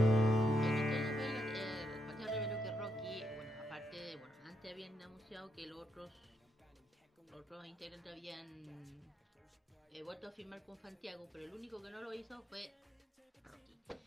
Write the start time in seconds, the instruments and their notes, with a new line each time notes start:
Already playing: tanpura D2 A2 D3, qanun F5
0.48 tanpura D3
1.09 tanpura D3
1.71 tanpura D2
2.27 pan flute E5
2.31 tanpura A2
2.94 tanpura D3
3.19 pan flute D5
3.57 tanpura D3